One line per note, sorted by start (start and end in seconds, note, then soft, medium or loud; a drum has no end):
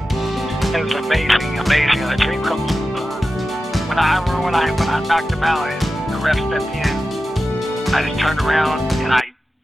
0.00 0.11 A3 soft
0.00 0.12 D4 soft
0.00 0.12 F#4 medium
0.00 0.12 A4 medium
0.10 0.42 A1 loud
0.10 0.25 A2 medium
0.10 0.25 E3 medium
0.10 0.32 G3 medium
0.10 1.14 A3 medium
0.10 1.13 A3 medium
0.10 1.14 C4 medium
0.10 0.25 C4 medium
0.10 0.25 E4 loud
0.10 1.14 G4 medium
0.10 0.60 G4 loud
0.10 1.14 G4 medium
0.10 0.24 A4 loud
0.10 1.13 C5 loud
0.10 kick loud
0.10 crash medium
0.25 muted clean electric guitar stroke medium
0.25 closed hi-hat soft
0.36 0.51 G3 medium
0.36 0.50 B3 loud
0.36 0.50 C4 medium
0.36 0.51 C4 medium
0.36 0.50 E4 medium
0.36 0.49 G4 loud
0.36 0.49 A4 medium
0.36 closed hi-hat medium
0.50 0.62 G1 loud
0.50 0.61 G3 medium
0.50 0.56 C4 soft
0.50 0.61 C4 medium
0.50 0.62 E4 medium
0.50 0.55 G4 medium
0.50 0.63 A4 medium
0.50 closed hi-hat soft
0.62 0.83 A1 loud
0.62 0.84 G3 medium
0.62 0.77 C4 medium
0.62 0.76 E4 loud
0.62 0.77 G4 medium
0.62 1.16 G4 medium
0.62 0.76 A4 loud
0.62 kick loud
0.62 snare loud
0.62 clap loud
0.76 0.89 A2 medium
0.76 0.89 E3 medium
0.76 muted clean electric guitar stroke soft
0.88 1.03 C4 medium
0.88 1.03 G4 medium
0.88 muted clean electric guitar stroke soft
0.88 closed hi-hat medium
1.02 1.14 G3 medium
1.02 1.14 C4 medium
1.02 1.15 E4 medium
1.02 1.15 A4 medium
1.02 closed hi-hat medium
1.14 1.35 G1 loud
1.14 1.92 F#3 medium
1.14 4.23 D4 medium
1.14 1.92 D4 medium
1.14 1.92 F#4 medium
1.14 1.67 F#4 loud
1.14 1.92 A4 medium
1.14 1.92 A4 loud
1.14 1.92 B4 medium
1.14 muted clean electric guitar stroke soft
1.14 kick loud
1.14 closed hi-hat medium
1.27 1.40 A3 medium
1.27 1.40 B3 medium
1.27 1.41 F#4 medium
1.27 muted clean electric guitar stroke soft
1.39 1.62 A1 medium
1.39 1.61 F#3 medium
1.39 1.54 B3 medium
1.39 1.54 D4 loud
1.39 1.53 A4 loud
1.39 closed hi-hat medium
1.53 1.66 G2 medium
1.53 1.66 D3 medium
1.53 muted clean electric guitar stroke soft
1.53 closed hi-hat soft
1.65 1.87 B1 loud
1.65 1.73 B3 soft
1.65 2.06 E4 loud
1.65 1.72 F#4 soft
1.65 muted clean electric guitar stroke soft
1.65 kick loud
1.65 snare loud
1.65 clap medium
1.79 1.92 G2 medium
1.79 1.93 D3 medium
1.79 1.91 F#3 medium
1.79 1.92 B3 medium
1.79 1.91 D4 medium
1.79 1.93 A4 medium
1.91 2.45 C2 loud
1.91 3.21 C3 medium
1.91 3.21 G3 medium
1.91 2.06 A3 medium
1.91 2.09 A3 medium
1.91 5.27 A3 medium
1.91 3.21 A3 medium
1.91 2.06 D4 medium
1.91 2.05 D4 medium
1.91 2.06 E4 medium
1.91 2.05 E4 medium
1.91 3.21 E4 medium
1.91 3.21 G4 medium
1.91 2.05 B4 medium
1.91 3.21 C5 medium
1.91 open hi-hat medium
2.05 muted clean electric guitar stroke medium
2.05 closed hi-hat medium
2.17 2.32 C3 medium
2.17 2.32 G3 medium
2.17 2.39 A3 medium
2.17 2.31 D4 medium
2.17 2.31 E4 medium
2.17 2.66 G4 loud
2.17 2.30 A4 medium
2.17 kick loud
2.17 closed hi-hat medium
2.31 muted clean electric guitar stroke soft
2.31 closed hi-hat soft
2.43 2.57 A3 medium
2.43 2.58 A3 loud
2.43 2.57 D4 medium
2.43 2.56 D4 medium
2.43 2.57 E4 medium
2.43 2.57 E4 loud
2.43 2.56 A4 medium
2.43 closed hi-hat medium
2.57 2.68 D2 medium
2.57 2.67 A3 medium
2.57 2.63 D4 soft
2.57 2.68 D4 medium
2.57 2.63 E4 soft
2.57 2.69 E4 medium
2.57 2.69 A4 medium
2.57 closed hi-hat soft
2.68 2.91 C2 loud
2.68 2.90 A3 medium
2.68 2.83 D4 medium
2.68 2.84 D4 medium
2.68 2.82 E4 medium
2.68 2.84 E4 medium
2.68 3.12 G4 loud
2.68 2.82 A4 medium
2.68 kick loud
2.68 snare loud
2.68 clap medium
2.83 2.96 C3 medium
2.83 2.96 G3 medium
2.83 muted clean electric guitar stroke soft
2.95 3.10 D4 medium
2.95 3.10 E4 medium
2.95 muted clean electric guitar stroke soft
2.95 closed hi-hat medium
3.08 3.20 A3 medium
3.08 3.20 D4 medium
3.08 3.22 E4 medium
3.08 3.21 A4 medium
3.08 closed hi-hat medium
3.16 3.23 G4 medium
3.21 3.43 B1 loud
3.21 4.25 B3 medium
3.21 4.24 B3 medium
3.21 3.74 F#4 loud
3.21 4.24 A4 medium
3.21 4.24 D5 medium
3.21 muted clean electric guitar stroke soft
3.21 kick loud
3.21 closed hi-hat medium
3.35 3.48 A3 medium
3.35 3.48 D4 medium
3.35 3.49 F#4 medium
3.35 muted clean electric guitar stroke soft
3.35 snare soft
3.47 3.69 A3 medium
3.47 3.62 D4 medium
3.47 3.61 F#4 medium
3.47 3.60 A4 loud
3.47 closed hi-hat medium
3.62 3.74 B2 medium
3.62 3.74 F#3 medium
3.62 muted clean electric guitar stroke medium
3.62 closed hi-hat medium
3.73 3.95 A1 loud
3.73 3.80 D4 soft
3.73 4.13 E4 loud
3.73 3.80 F#4 soft
3.73 kick loud
3.73 snare loud
3.73 clap medium
3.88 4.00 B2 medium
3.88 4.00 F#3 medium
3.88 3.99 A3 medium
3.88 3.99 D4 medium
3.88 4.00 F#4 medium
3.88 4.01 A4 medium
3.88 closed hi-hat soft
4.00 4.21 G#1 loud
4.00 4.17 A3 medium
4.00 4.14 A3 medium
4.00 4.13 D4 medium
4.00 4.14 D4 medium
4.00 4.14 F#4 medium
4.00 4.13 F#4 medium
4.00 4.13 B4 medium
4.00 open hi-hat medium
4.13 muted clean electric guitar stroke soft
4.13 closed hi-hat medium
4.24 4.57 A1 loud
4.24 4.40 A2 medium
4.24 4.40 E3 medium
4.24 4.47 G3 loud
4.24 5.28 C4 medium
4.24 4.39 C4 loud
4.24 4.38 E4 loud
4.24 4.73 G4 loud
4.24 5.28 G4 medium
4.24 5.27 A4 medium
4.24 4.38 A4 loud
4.24 5.27 E5 medium
4.24 kick loud
4.24 closed hi-hat medium
4.39 muted clean electric guitar stroke medium
4.39 closed hi-hat soft
4.51 4.66 G3 medium
4.51 4.65 B3 loud
4.51 4.64 C4 medium
4.51 4.65 C4 medium
4.51 4.64 E4 medium
4.51 4.65 G4 loud
4.51 4.64 A4 medium
4.51 closed hi-hat medium
4.65 4.76 G1 medium
4.65 4.75 G3 medium
4.65 4.71 C4 soft
4.65 4.76 C4 medium
4.65 4.76 E4 medium
4.65 4.71 G4 medium
4.65 4.77 A4 medium
4.65 closed hi-hat soft
4.76 4.99 A1 loud
4.76 4.98 G3 medium
4.76 4.92 C4 medium
4.76 4.91 E4 medium
4.76 5.30 G4 loud
4.76 4.92 G4 medium
4.76 4.90 A4 medium
4.76 kick loud
4.76 snare loud
4.76 clap loud
4.91 5.04 A2 medium
4.91 5.04 E3 medium
4.91 muted clean electric guitar stroke soft
4.91 closed hi-hat soft
5.02 5.17 C4 medium
5.02 5.17 G4 medium
5.02 muted clean electric guitar stroke soft
5.02 closed hi-hat medium
5.16 5.28 G3 medium
5.16 5.29 C4 medium
5.16 5.29 E4 medium
5.16 5.29 A4 medium
5.16 closed hi-hat medium
5.29 5.50 G1 loud
5.29 7.35 G3 medium
5.29 6.06 B3 medium
5.29 7.35 D4 medium
5.29 5.83 F#4 loud
5.29 6.07 F#4 medium
5.29 6.06 A4 medium
5.29 6.07 A4 medium
5.29 6.06 B4 medium
5.29 6.06 D5 loud
5.29 muted clean electric guitar stroke soft
5.29 kick loud
5.29 closed hi-hat medium
5.42 5.56 A3 medium
5.42 5.56 B3 medium
5.42 5.56 F#4 loud
5.42 muted clean electric guitar stroke soft
5.42 snare soft
5.42 closed hi-hat soft
5.55 5.77 F#3 medium
5.55 5.69 B3 medium
5.55 5.68 D4 loud
5.55 5.68 A4 loud
5.55 closed hi-hat medium
5.69 5.82 G2 medium
5.69 5.81 D3 medium
5.69 muted clean electric guitar stroke medium
5.69 closed hi-hat soft
5.81 6.02 A1 loud
5.81 5.87 B3 soft
5.81 6.21 E4 loud
5.81 5.87 F#4 soft
5.81 muted clean electric guitar stroke soft
5.81 kick loud
5.81 snare loud
5.81 clap loud
5.94 6.07 G2 medium
5.94 6.08 D3 medium
5.94 6.07 F#3 medium
5.94 6.07 B3 medium
5.94 6.06 D4 medium
5.94 6.08 A4 medium
5.94 closed hi-hat soft
6.07 6.59 C2 loud
6.07 7.36 C3 medium
6.07 6.24 G3 medium
6.07 6.21 A3 medium
6.07 7.35 A3 medium
6.07 8.39 A3 medium
6.07 6.21 D4 medium
6.07 6.21 E4 medium
6.07 7.36 E4 medium
6.07 7.35 G4 medium
6.07 6.21 B4 medium
6.07 7.35 E5 loud
6.07 open hi-hat medium
6.21 muted clean electric guitar stroke medium
6.21 closed hi-hat medium
6.32 6.46 C3 medium
6.32 6.47 G3 medium
6.32 6.54 G3 medium
6.32 6.47 D4 loud
6.32 6.47 E4 loud
6.32 6.62 G4 loud
6.32 6.46 A4 loud
6.32 kick loud
6.32 closed hi-hat medium
6.47 muted clean electric guitar stroke soft
6.57 6.74 G3 medium
6.57 6.72 A3 loud
6.57 6.70 D4 medium
6.57 6.74 D4 medium
6.57 6.70 E4 loud
6.57 6.73 E4 medium
6.57 6.72 A4 medium
6.57 closed hi-hat medium
6.72 6.83 D2 medium
6.72 6.84 G3 medium
6.72 6.77 D4 soft
6.72 6.84 D4 medium
6.72 6.77 E4 medium
6.72 6.85 E4 medium
6.72 6.85 A4 medium
6.72 closed hi-hat soft
6.84 7.05 C2 loud
6.84 7.06 G3 medium
6.84 6.99 D4 medium
6.84 6.99 E4 medium
6.84 7.39 G4 loud
6.84 6.98 A4 loud
6.84 kick loud
6.84 snare loud
6.84 clap medium
6.98 7.11 C3 medium
6.98 7.11 G3 medium
6.98 muted clean electric guitar stroke medium
6.98 closed hi-hat soft
7.11 7.25 D4 medium
7.11 7.25 E4 medium
7.11 muted clean electric guitar stroke soft
7.11 closed hi-hat medium
7.24 7.36 G3 medium
7.24 7.36 D4 medium
7.24 7.37 E4 medium
7.24 7.37 A4 medium
7.24 closed hi-hat medium
7.36 7.57 B1 loud
7.36 8.40 B3 medium
7.36 8.38 D4 medium
7.36 8.40 D4 medium
7.36 8.15 A4 loud
7.36 8.38 B4 medium
7.36 8.38 F#5 loud
7.36 muted clean electric guitar stroke soft
7.36 kick loud
7.36 closed hi-hat medium
7.50 7.62 A3 medium
7.50 7.63 D4 medium
7.50 7.63 F#4 medium
7.50 muted clean electric guitar stroke medium
7.62 7.84 F#3 medium
7.62 7.77 B3 medium
7.62 7.76 D4 loud
7.62 7.75 A4 loud
7.62 closed hi-hat medium
7.76 7.88 B2 medium
7.76 7.88 F#3 medium
7.76 muted clean electric guitar stroke soft
7.76 closed hi-hat soft
7.87 8.09 A1 loud
7.87 7.94 D4 soft
7.87 7.94 F#4 soft
7.87 muted clean electric guitar stroke soft
7.87 kick loud
7.87 snare loud
7.87 clap medium
8.01 8.14 B2 medium
8.01 8.14 F#3 medium
8.01 8.15 B3 medium
8.01 8.16 D4 medium
8.01 8.17 A4 medium
8.01 closed hi-hat soft
8.05 8.14 F#3 medium
8.14 8.35 G#1 loud
8.14 8.32 F#3 medium
8.14 8.29 A3 medium
8.14 8.30 B3 medium
8.14 8.29 D4 medium
8.14 8.29 F#4 medium
8.14 open hi-hat medium
8.18 8.29 B4 medium
8.27 muted clean electric guitar stroke medium
8.27 closed hi-hat medium
8.39 8.71 A1 loud
8.39 8.54 A2 medium
8.39 8.54 E3 medium
8.39 8.62 G3 medium
8.39 9.20 A3 medium
8.39 9.20 C4 medium
8.39 8.55 C4 medium
8.39 8.55 E4 medium
8.39 9.20 G4 medium
8.39 8.90 G4 loud
8.39 9.20 A4 medium
8.39 8.54 A4 loud
8.39 9.20 E5 loud
8.39 kick loud
8.39 closed hi-hat medium
8.56 muted clean electric guitar stroke soft
8.65 8.82 G3 medium
8.65 8.80 B3 medium
8.65 8.79 C4 medium
8.65 8.82 C4 medium
8.65 8.80 E4 medium
8.65 8.79 G4 loud
8.65 8.80 A4 medium
8.65 closed hi-hat medium
8.78 8.90 G1 medium
8.78 8.85 C4 soft
8.78 8.94 E4 medium
8.78 8.85 G4 soft
8.78 8.95 A4 medium
8.78 closed hi-hat soft
8.83 8.93 G3 medium
8.83 8.93 C4 medium
8.91 9.12 A1 loud
8.91 9.14 G3 medium
8.91 9.06 C4 medium
8.91 9.07 C4 loud
8.91 9.06 E4 medium
8.91 9.07 G4 medium
8.91 9.20 G4 medium
8.91 kick loud
8.91 snare loud
8.91 clap medium
8.96 9.05 A4 loud
9.07 9.19 A2 medium
9.07 9.19 E3 medium
9.07 muted clean electric guitar stroke soft